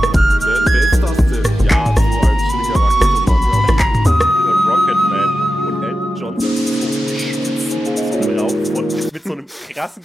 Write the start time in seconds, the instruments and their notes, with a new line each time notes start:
Already playing: log drum bass F1, string machine D#3 G#3 A#3 G4, flute C#6
0.03 cross-stick, shaker
0.14 log drum bass F1, flute F6, kick, shaker
0.30 shaker
0.41 flute F6, shaker
0.55 shaker
0.66 flute G#6, kick, shaker
0.82 shaker
0.93 log drum bass A#1, shaker
1.07 shaker
1.19 log drum bass G#1, kick, shaker
1.33 shaker
1.44 cross-stick, mid tom, shaker
1.59 log drum bass F1, shaker
1.71 log drum bass G#1, flute G#5, kick, clap, shaker
1.86 mid tom, shaker
1.97 log drum bass G#1, flute A#5, cross-stick, shaker
2.12 shaker
2.23 log drum bass G#1, string machine C#3 B3 F#4, kick, shaker
2.39 shaker
2.49 flute B5, shaker
2.64 shaker
2.75 flute C#6, kick, shaker
2.90 shaker
3.01 log drum bass F#1, cross-stick, shaker
3.16 shaker
3.27 log drum bass A#1, flute B5, kick, shaker
3.42 shaker
3.53 mid tom, shaker
3.68 log drum bass G#1, cross-stick, shaker
3.79 flute A#5, kick, clap, shaker
3.94 mid tom, shaker
4.05 log drum bass D#2, string machine F#3 G#3 F4, flute D#6, shaker
4.21 cross-stick, shaker
6.38 string machine C#3 A#3 D#4 G#4 C5, tine electric piano A#3 C#4 D#4, downlifter, shaker
6.43 tine electric piano G#4 C5
6.56 shaker
6.67 shaker
6.81 shaker
6.92 shaker
7.08 shaker
7.19 shaker
7.33 shaker
7.45 shaker
7.59 shaker
7.71 tine electric piano C5 G#5, shaker
7.85 tine electric piano G#4 F5, shaker
7.97 tine electric piano D#5, shaker
8.12 tine electric piano F4 C#5, shaker
8.20 string machine D#3 G#3 F4 G4, tine electric piano G#3 D#4 F4, shaker
8.25 tine electric piano G4 A#4
8.38 shaker
8.49 shaker
8.65 shaker
8.75 shaker
8.90 shaker
9.01 shaker